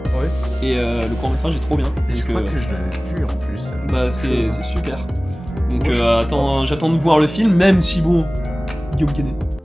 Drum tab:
HH |x-xxx-x-|x-xxx-x-|x-xxx-x-|x-xx----|
CP |----x---|----x---|----x---|--------|
BD |o----o-o|o----o--|o----o-o|o-------|

HH |x-xxx-x-|
CP |----x---|
BD |o----o-o|